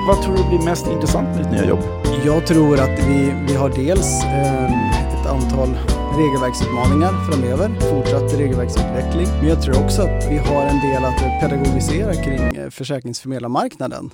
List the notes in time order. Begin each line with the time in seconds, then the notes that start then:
Already playing: B4 D5 F#5 B5
0.09 C2 A#3 D#4 A#4 C5 D5, kick, closed hi-hat, shaker
0.13 C3 A#3 D#4 G4 D#5 G5
0.17 A#5
0.36 C2, cross-stick, closed hi-hat, shaker
0.60 closed hi-hat, shaker
0.84 G2 D#4 A4 C5 D#5, kick, closed hi-hat, shaker
1.05 F2 A3 F4 A4 C5 F5, kick, cross-stick, closed hi-hat
1.09 F3 D#5 G5, shaker
1.33 closed hi-hat, shaker
1.44 G5
1.56 D#4 A4 C5 A5, closed hi-hat, shaker
1.80 kick, closed hi-hat, shaker
2.01 A#1 A#3 D4 A4 C5, kick, cross-stick, closed hi-hat, shaker
2.06 D5 F5
2.28 A#1, closed hi-hat, shaker
2.52 closed hi-hat, shaker
2.76 F2 D4 A4 C5 E5, kick, cross-stick, closed hi-hat, shaker
2.99 F2 F3, kick, closed hi-hat, shaker
3.06 F5
3.23 closed hi-hat, shaker
3.47 D4 A4 C5, cross-stick, closed hi-hat, shaker
3.72 kick, closed hi-hat, shaker
3.93 C#2 C#3 B3 E4 G4 B4 C#5, kick, closed hi-hat, shaker
3.97 G4 E5
4.02 G5
4.20 C#2, cross-stick, closed hi-hat, shaker
4.44 closed hi-hat, shaker
4.68 G2 A#3 E4 F#4 A5, kick, closed hi-hat, shaker
4.90 C2 C3 A#3 F#4 A#4 C5 E5 F#5, kick, cross-stick, closed hi-hat, shaker
4.97 A#5
5.16 closed hi-hat, shaker
5.40 A#3 E4 F#4, closed hi-hat, shaker
5.64 kick, closed hi-hat, shaker
5.85 B1 B2 A3 D4 F#4 A4 B4, kick, cross-stick, closed hi-hat, shaker
5.89 D4 F#4 B4 D5 F#5
5.93 B5
6.12 B1, closed hi-hat, shaker
6.36 closed hi-hat, shaker
6.60 F#2 A3 D4 F#4, kick, cross-stick, closed hi-hat, shaker
6.65 C6
6.84 F#2 F#3, kick, closed hi-hat, shaker
6.90 D6
7.08 closed hi-hat, shaker
7.32 A3 D4 F#4, cross-stick, closed hi-hat, shaker
7.56 kick, closed hi-hat, shaker
7.77 A1 A3 C4 B4 E5, kick, closed hi-hat, shaker
7.81 C4 G4 B4 G5
8.05 A1 C4 G4 B4, cross-stick, closed hi-hat, shaker
8.28 closed hi-hat, shaker
8.52 E2, kick, closed hi-hat, shaker
8.73 D2 A4 C5 D5, kick, cross-stick, closed hi-hat, shaker
8.77 D3 F#3 C4 E4 F#4 E5 F#5
9.00 closed hi-hat, shaker
9.25 closed hi-hat, shaker
9.49 kick, closed hi-hat, shaker
9.69 G1 G3 A3 B3 F#4 A4 B4, kick, cross-stick, closed hi-hat, shaker
9.74 F#4 D5 F#5
9.97 closed hi-hat, shaker
10.02 E5
10.21 closed hi-hat, shaker
10.26 F#5
10.45 D2 B3 F#4 A4, cross-stick, closed hi-hat, shaker
10.49 A5
10.69 D2 D3, kick, closed hi-hat, shaker
10.93 B3 F#4 A4, closed hi-hat, shaker
11.17 D2 G5, cross-stick, closed hi-hat, shaker
11.41 E3 A#3 C#4 F#5, closed hi-hat, shaker
11.62 F#1 F#2 A#3 E4 F#4 A#4 C#5, kick, closed hi-hat, shaker
11.66 E4 C#5 G#5
11.88 cross-stick, closed hi-hat, shaker
12.13 E5, closed hi-hat, shaker
12.37 C#2 E3 A#3 C#4 D#5, closed hi-hat, shaker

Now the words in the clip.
Vad tror du blir mest intressant med ditt nya jobb? Jag tror att vi, vi har dels eh, ett antal regelverksutmaningar framöver, fortsatt regelverksutveckling. Men jag tror också att vi har en del att eh, pedagogisera kring eh, försäkringsförmedlarmarknaden